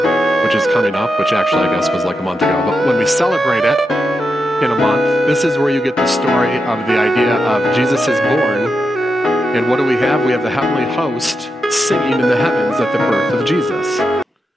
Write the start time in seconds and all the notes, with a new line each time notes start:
0.03 E3 B3 D#4 F#4 G#4 C#5
0.65 B4
0.83 B4
0.94 D#5
1.52 D#3 E3 B3 F#4 A#4
1.82 E5
2.41 D3 C#4 E4 F#4 A4
2.72 B4
3.31 C#5
3.60 D5
3.78 D5
3.89 D3 C#4 E4 F#4 B4 C#5
4.19 A4
4.78 C#3 B3 D#4 E4 G#4 B4
5.97 F#3 B3 C#4 E4 G#4
6.27 F#3 B3 C#4 E4 G#4
6.89 F#4
7.16 B2 C#4 D#4 F#4 G#4
7.37 A#4
7.48 B4
7.64 B2 C#4 D#4 F#4 G#4
7.96 D#5
8.07 C#5
8.23 B2 C#4 D#4 F#4 G#4
8.37 C#5
8.55 B4
8.66 G#4
8.96 F#4
9.24 E3 B3 D#4 F#4 G#4
9.44 F#4
10.01 E3 B3 D#4 F#4 G#4
10.61 E3 B3 D#4 F#4 G#4
11.63 G#4
11.91 C#3 B3 D#4 E4 G#4
12.11 A#4
12.23 B4
12.39 C#3 B3 D#4 E4 G#4
12.70 D#5
12.81 C#5
12.99 C#3 B3 D#4 E4 A#4
13.12 C#5
13.30 B4
13.41 G#4
13.71 F#4
13.99 F#2 A#3 C#4 E4 G#4
14.19 F#4